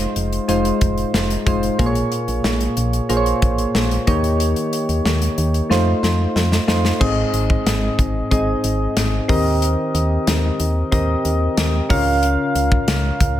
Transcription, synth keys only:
Already playing: G#3 D#4 F4 C5
0.48 G#3 D#4 F4 C5
1.46 G#3 D#4 F4 C5
1.79 A#2 A#3 F4 G#4 C5
1.86 C#5
3.09 A#3 F4 G#4 C5
3.17 C#5
4.07 D#3 A#3 D#4 G4 C#5
5.70 A3 D#4 F4 C5
6.67 A3 D#4 F4 C5
7.00 G#2 C4 D#4 G#4 D#5
8.31 C4 D#4 G#4 D#5
9.28 D#3 C4 G4 A#4 D#5
10.92 C4 G4 A#4 D#5
11.89 C#3 C#4 F4 A#4 F5

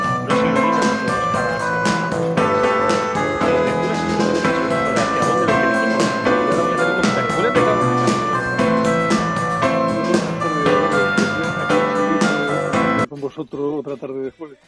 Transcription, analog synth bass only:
0.04 B1
0.30 A1
0.71 A1
1.08 A1
1.34 A1
1.60 A1
1.86 A1
2.12 A1
2.37 G1
2.78 G1
3.15 G1
3.41 E1
3.67 E1
3.93 E1
4.19 E1
4.45 A1
4.70 A1
4.96 A1
5.22 A1
5.48 A1
5.74 A2
6.00 A1
6.26 B1
6.78 B1
7.03 B1
7.29 B1
7.56 B1
7.81 B2
8.08 B1
8.33 B1
8.59 A1
8.85 A1
9.11 A1
9.36 A1
9.62 A1
9.89 A2
10.15 A1
10.41 A1
10.66 G1
10.92 G1
11.19 G1
11.44 G1
11.70 G1
11.96 G2
12.22 G1
12.48 G1
12.73 A1
12.99 A1

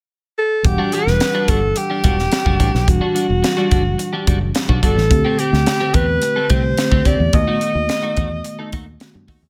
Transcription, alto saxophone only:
0.38 A4
0.65 G4
0.94 B4
1.50 A4
1.77 G4
2.89 F#4
4.83 A4
5.39 G4
5.95 B4
6.50 C5
7.06 D5
7.35 D#5

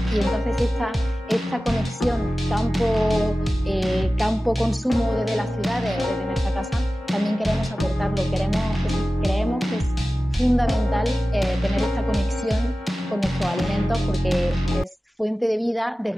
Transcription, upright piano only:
Already playing: C4 C#4 A#4
0.20 C4 C#4
0.27 A#4
2.00 F3 D#4
2.07 G#4
3.09 F3 D#4
3.15 G#4
4.90 C4 C#4
4.96 A#4
5.98 C4 C#4
6.04 A#4
7.78 F3 D#4
7.84 G#4
8.86 F3 D#4
8.93 G#4
10.67 C4 C#4
10.74 A#4
11.77 C4 C#4
11.83 A#4
13.57 F3 D#4
13.64 G#4
14.65 F3 D#4
14.71 G#4

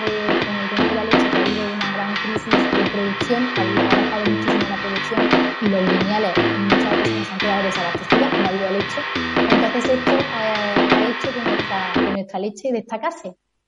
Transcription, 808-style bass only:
0.43 E1
0.78 E2
1.13 B1
1.47 E2
1.83 G1
2.18 B1
2.72 B1
3.07 E1
3.22 A1
3.57 A2
3.92 E2
4.26 A2
4.61 C2
4.96 G1
6.01 A1
6.36 A2
6.71 E2
7.06 A2
7.42 C2
7.75 G1
8.80 E1
9.15 E2
9.50 B1
9.85 E2
10.20 G1
10.55 D1
11.60 E1
11.95 E2

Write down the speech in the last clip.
de, con el tema de la leche, que ha habido una gran crisis de producción, ha, ha bajado muchísimo la producción y los lineales en muchas ocasiones han quedado desabastecidos, no ha habido leche. Entonces esto ha, ha hecho que nuestra, que nuestra leche destacase